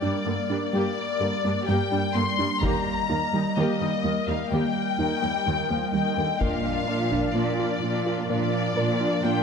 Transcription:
Already playing: G3 A#3 A#4 D5
0.02 G2 G3 D4
0.26 G2 D3 A#3
0.49 G2 G3 D4
0.73 G2 G3 A#3 G4 D5
1.21 G2 D3 A#3 G4
1.44 G2 G3 A#3 D4
1.68 G2 G3 A#3 G4 G5
1.92 G2 G3 D4
2.14 G2 D3 A#3 C6
2.39 G2 G3 D4
2.62 D#2 D#3 G3 A#3 G4 A#4 D#5 A#5, taiko
3.10 D#2 D#3 A#3 D#4
3.33 D#2 G3 D#4
3.56 D#2 D#3 A#3 G4 D#5
3.81 D#2 G3 A#3 D#4
4.04 D#2 D#3 G3 A#3
4.28 D#2 G3 A#3 D#4 F5
4.51 D#2 D#3 A#3 G4 G5
4.99 D#2 D#3 D#4
5.22 D#2 G3
5.46 D#2 D#3
5.70 D#2 F3 A#3
5.93 D#2 D#3 G3 G5
6.17 D#2 D3 A#3
6.40 A#2 F3 A#3 D4 F4 A#4 D5 F5, taiko
6.65 D4 F4
6.88 A#2 D4 F4 A#4
7.12 D4 F4, taiko
7.34 A#2 A#3 D4 F4 D5
7.59 D4 F4
7.82 A#2 D4 F4
8.06 D4 F4
8.30 A#2 A#3 D4 F4 D5
8.53 D4 F4
8.77 A#2 D4 F4 A#4
9.00 D4 F4
9.24 A#2 A#3 D4 F4 G5

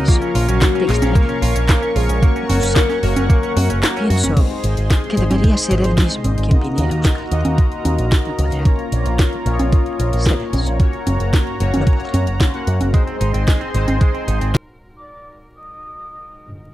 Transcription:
Already playing: A#4
0.08 C#3 A#3 C#4 F4 A#4 C#5 F5 C#6, kick, closed hi-hat, cabasa
0.22 C#4, closed hi-hat, cabasa
0.35 A#1 F4, open hi-hat
0.48 A#1 C#4 F#4, closed hi-hat, cabasa
0.62 A#3, kick, snare, clap, closed hi-hat, cabasa
0.75 C#4, closed hi-hat, cabasa
0.89 A#1 F3 A#3 C#4 F4 G#4 A#4, clap, open hi-hat
1.02 A#1 C#4, closed hi-hat, high conga, cabasa
1.15 A#3 A#4, kick, closed hi-hat, cabasa
1.29 C#4, closed hi-hat, cabasa
1.42 A#1 F4, open hi-hat
1.56 A#1 C#4 A#4, closed hi-hat, cabasa
1.69 A#3, kick, snare, clap, closed hi-hat, cabasa
1.82 C#4, closed hi-hat, cabasa
1.96 A#1 F4 G#4, open hi-hat
2.09 A#1 C#4, closed hi-hat, cabasa
2.22 F#3 A#3 C#4 A#4 F#5, kick, closed hi-hat, cabasa
2.36 C#4, closed hi-hat, cabasa
2.49 F#1 F#4, open hi-hat, high conga
2.63 F#1 C#4, closed hi-hat, cabasa
2.76 A#3, kick, snare, clap, closed hi-hat, cabasa
2.90 C#4, snare, closed hi-hat, cabasa
3.03 F#1 F#3 A#3 C#4 F#4 A#4, open hi-hat
3.16 F#1 C#4, closed hi-hat, high conga, cabasa
3.30 A#3, kick, closed hi-hat, cabasa
3.43 C#4, closed hi-hat, cabasa
3.56 F#2 F#4, open hi-hat, high conga
3.70 F#1 C#4, closed hi-hat, cabasa
3.83 A#3, snare, clap, closed hi-hat, cabasa
3.97 C#4, closed hi-hat, cabasa
4.10 F#2 F#4, open hi-hat
4.23 F#1 C#4, closed hi-hat, high conga, cabasa
4.37 G#3 C4 D#4 G#4 C5 D#5 C6, kick, closed hi-hat, crash
4.50 closed hi-hat
4.64 G#1, closed hi-hat
4.77 G#1, closed hi-hat
4.90 kick, snare, closed hi-hat
5.04 closed hi-hat
5.17 G#1 G#3 C4 D#4 C5, closed hi-hat
5.31 G#1, closed hi-hat, high conga
5.44 kick, closed hi-hat
5.57 closed hi-hat
5.71 G#1, closed hi-hat
5.84 G#1, closed hi-hat
5.97 kick, snare, closed hi-hat
6.11 closed hi-hat
6.24 G#1, closed hi-hat, high conga
6.38 G#1, closed hi-hat
6.51 A#3 D#4 F#4 A#4 D#5 A#5, kick, closed hi-hat
6.64 closed hi-hat
6.78 D#2, closed hi-hat
6.91 D#2, closed hi-hat
7.05 kick, snare, closed hi-hat
7.18 closed hi-hat
7.31 D#2 A#3 D#4 F#4 D#5, closed hi-hat
7.45 D#2, closed hi-hat, high conga
7.58 kick, closed hi-hat
7.72 closed hi-hat
7.85 D#2, closed hi-hat, high conga
7.98 A#1, closed hi-hat
8.12 kick, snare, closed hi-hat
8.25 closed hi-hat
8.39 C#2, closed hi-hat
8.52 C#2, closed hi-hat
8.65 A#3 C#4 F4 C#5, kick, closed hi-hat
8.79 closed hi-hat
8.92 A#1, closed hi-hat
9.06 A#1, closed hi-hat
9.19 kick, snare, closed hi-hat
9.33 closed hi-hat
9.46 A#1 A#3 C#4 F4 C#5, closed hi-hat
9.59 A#1, closed hi-hat, high conga
9.73 kick, closed hi-hat
9.86 closed hi-hat
9.99 A#1, closed hi-hat
10.13 A#1, closed hi-hat
10.26 kick, snare, closed hi-hat
10.40 closed hi-hat
10.53 A#1, closed hi-hat, high conga
10.66 A#1, closed hi-hat
10.80 A#3 C#4 F#4 C#5 A#5, kick, closed hi-hat
10.93 closed hi-hat
11.06 F#1, closed hi-hat, high conga
11.20 F#1, closed hi-hat
11.33 kick, snare, closed hi-hat
11.47 closed hi-hat
11.60 F#1 A#3 C#4 F#4 C#5, closed hi-hat
11.74 closed hi-hat, high conga
11.87 kick, closed hi-hat
12.00 closed hi-hat
12.14 F#2, closed hi-hat, high conga
12.27 F#1, closed hi-hat
12.40 kick, snare, closed hi-hat
12.54 A#3 C#4 F#4 F#5, closed hi-hat
12.67 F#2, closed hi-hat
12.81 F#1, closed hi-hat, high conga
12.94 G#3 C4 D#4 G#4 C5 D#5 C6, kick, closed hi-hat
13.07 C4, closed hi-hat
13.21 G#1 D#4, closed hi-hat
13.34 G#1 C4, closed hi-hat
13.47 G#3, kick, snare, closed hi-hat
13.61 C4, closed hi-hat
13.74 G#1 G#3 C4 D#4 C5, closed hi-hat
13.87 G#1 C4, closed hi-hat, high conga
14.01 G#3, kick, closed hi-hat
14.14 C4, closed hi-hat
14.28 G#1 D#4, closed hi-hat
14.41 G#1 C4, closed hi-hat

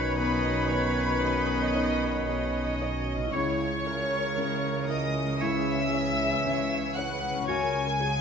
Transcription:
Already playing: B1 B2 D#3 C#4 D#4 F#4 B4 C#5 B5
0.17 B1 B2 B4 D#5 B5
0.70 C#4 D#4 C#5
1.22 B1 B2 D#5
1.75 C#4 D#4 C#5
2.27 B1 B2 D#5
2.81 C#4 D#4 C#5
3.16 C#3
3.20 C#4
3.25 E4
3.29 C#5 C#6
3.34 C#2 C#3 E3 C#4 E4
3.85 C#4 E4 A#4 C#5
4.36 C#2 C#3
4.89 C#4 E4 C#5 D#5 D#6
5.40 C#2 C#3 E4 G#4 C#5 E5 E6
5.93 C#4 E4 C#5
6.45 C#2 C#3 C#5
6.95 C#4 E4 B4 C#5 F#5 F#6
7.30 C#3
7.35 C#4
7.39 F#4
7.44 C#2 F#3 C#4 C#5 G#5
7.48 C#2 C#3 F#4 A#4 C#5 G#6
7.99 C#4 F#4 G#4 C#5

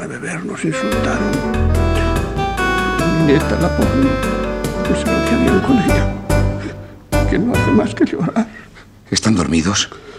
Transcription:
0.72 C4
0.92 G1 A3 B3 D4 F#4, high bongo, high conga, high timbale, maracas
1.12 D4, high bongo, high conga, high timbale
1.33 high bongo, high conga, low timbale, maracas
1.43 A3 B3 D4 F#4
1.54 E1, high conga, high timbale, maracas
1.68 D#4
1.74 G3 B3 D4 E4 F#4, high bongo, maracas
1.95 high conga, high timbale, maracas
2.05 G3 B3 D4 G4
2.16 A1, high bongo, low bongo, high conga, high timbale, low timbale, maracas
2.36 G4, high bongo, high conga, maracas
2.57 G3 B3 C4 E4 F#4, high bongo, high conga, high timbale, maracas
2.78 G3 B3 C4 E4, high conga, high timbale, maracas
2.98 E4, high bongo, high conga, high timbale, low timbale, maracas
3.19 D2 G3 B3 C4 E4, high bongo, high conga, maracas
3.40 D4, high bongo, high conga, high timbale, maracas
3.61 high conga, maracas
3.81 G1 F#3 B3 C4 E4, high bongo, low bongo, high conga, high timbale, low timbale, maracas
4.02 C4, high bongo, high conga, high timbale, maracas
4.23 F#3 A3 B3 D4, high bongo, high conga, high timbale, maracas
4.43 D4, high bongo, high conga, high timbale
4.64 high bongo, high conga, low timbale, maracas
4.74 F#3 A3 B3 D4
4.85 D2, high bongo, high conga, high timbale, maracas
5.05 F#3 A3 B3 D4 E4, high bongo, high conga, maracas
5.26 high conga, high timbale, maracas
5.36 F#3 A3 B3 E4
5.46 G1 F#4, high bongo, low bongo, high conga, high timbale, low timbale, maracas
5.61 F#4
5.67 G4, high bongo, high conga, maracas
5.88 G1 G3 B3 D4, low bongo, high conga, high timbale, maracas
6.29 G1 G3 B3 D4, low bongo, high conga, high timbale, maracas
7.12 G1 G3 B3 D4, low bongo, high conga, high timbale, maracas
7.54 G1 F#3 A3 B3 D4 B4, low bongo, low conga, low timbale, maracas

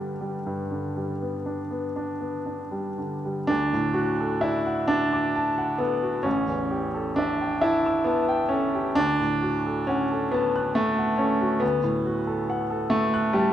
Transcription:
Already playing: G2 D3 G3 B3 D4 G4
0.21 G3
0.46 G2
0.71 D3
0.96 G3
1.22 B3
1.46 D4
1.71 B3
1.96 D4
2.20 B3
2.46 D4
2.71 G3
2.98 D3
3.25 G3
3.47 D2 D4
3.73 A2
3.94 F#4
4.20 A4
4.41 E4 D5
4.66 F#5
4.88 D4 A5
5.13 D6
5.36 A5
5.58 F#5
5.78 B3 A4
6.03 F#4
6.23 A1 C#4
6.48 E2
6.71 G4
6.95 A4
7.16 D4 E5
7.41 G5
7.61 E4 A5
7.86 E6
8.05 B3 A5
8.29 G5
8.49 C#4 A4
8.74 G4
8.95 D2 D4
9.20 A2
9.42 F#4
9.66 A4
9.87 C#4 F#5
10.11 A4
10.31 B3 A5
10.56 F#6
10.75 A3 A5
10.99 F#5
11.18 C#4 A4
11.41 F#4
11.60 D2 B3
11.84 A2
12.06 F#4
12.27 A4
12.50 F#5
12.70 A4
12.90 A3 A5
13.14 F#6
13.33 G3 A5

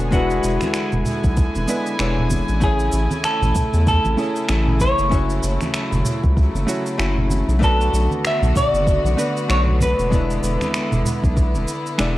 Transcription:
Already playing: D3 B3
0.00 E1
0.11 G#3 B3 D4 E4 F#4 G#5, kick, shaker
0.15 B4
0.30 shaker
0.43 E1, shaker
0.61 finger snap, high conga, shaker
0.74 finger snap, shaker
0.92 E1, low conga, shaker
1.05 low conga, shaker
1.24 B1, kick, shaker
1.37 kick, shaker
1.55 E1, high conga, shaker
1.68 G#3 B3 D4 E4 B4, shaker
1.86 shaker
1.99 E1 G#3 B3 D4 E4 C#5, finger snap, shaker
2.19 low conga
2.30 kick, high conga, shaker
2.49 A1, shaker
2.60 C#3 A3 C#4 E4 G#4 G#5, kick, shaker
2.65 C#5
2.80 shaker
2.93 A1, shaker
3.11 high conga, shaker
3.24 A4, finger snap, shaker
3.42 A1, low conga, shaker
3.56 kick, low conga, shaker
3.74 E2, shaker
3.87 A4, kick, shaker
4.05 A1, high conga, shaker
4.17 A3 C#4 E4 G#4 C#5, shaker
4.36 shaker
4.48 A1 A3 C#4 E4 E5 G#5, finger snap, shaker
4.68 low conga
4.80 C#5, kick, high conga, shaker
4.99 F#1, shaker
5.09 F#3 A3 C#4 E4 F#4, kick, shaker
5.14 C#5
5.30 shaker
5.43 F#1, shaker
5.60 finger snap, high conga, shaker
5.73 finger snap, shaker
5.92 F#1, low conga, shaker
6.05 low conga, shaker
6.24 C#2, kick, shaker
6.37 kick, shaker
6.54 F#1, high conga, shaker
6.67 A3 C#4 E4 F#4 C#5, shaker
6.86 shaker
6.98 F#1 A3 C#4 E4 F#4 E5, finger snap, shaker
7.18 low conga
7.30 high conga, shaker
7.48 B1, shaker
7.59 D3 A3 B3 D4 F#4, kick, shaker
7.63 A4 B4
7.81 shaker
7.93 B1, shaker
8.11 high conga, shaker
8.24 E5, finger snap, shaker
8.42 B1, low conga, shaker
8.56 D5, kick, low conga, shaker
8.73 F#1, shaker
8.87 kick, shaker
9.05 B1, high conga, shaker
9.17 A3 B3 D4 F#4 B4, shaker
9.37 shaker
9.48 B1 A3 B3 D4 F#4 C#5, finger snap, shaker
9.67 low conga
9.81 B4, kick, high conga, shaker
9.98 E1, shaker
10.10 G#3 B3 D4 E4, kick, shaker
10.15 B4
10.30 shaker
10.43 E1, shaker
10.61 finger snap, high conga, shaker
10.74 finger snap, shaker
10.92 E1, low conga, shaker
11.05 low conga, shaker
11.23 B1, kick, shaker
11.37 kick, shaker
11.55 E1, high conga, shaker
11.68 shaker
11.86 shaker
11.98 E1 G#3 B3 D4 E4 D5, finger snap, shaker

